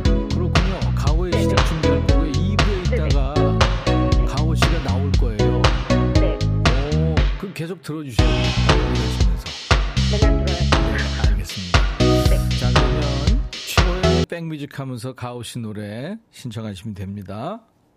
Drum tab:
CC |--------|--------|--------|--------|
HH |xxxxxxxx|xxxxxxxx|xxxxxxxx|xxxx----|
CP |--x---x-|--x---x-|--x---x-|--x-----|
SD |--o---o-|--o---o-|--o---o-|--o-o---|
BD |o-o-o-o-|o-o-o-o-|o-o-o-o-|o-o-o---|

CC |x-------|--------|--------|
HH |xoxoxoxo|xoxoxoxo|xoxoxoxo|
CP |--x---x-|--x---x-|--x---x-|
SD |--o---o-|--o---o-|--o---o-|
BD |o-o-o-o-|o-o-o-o-|o-o-o-o-|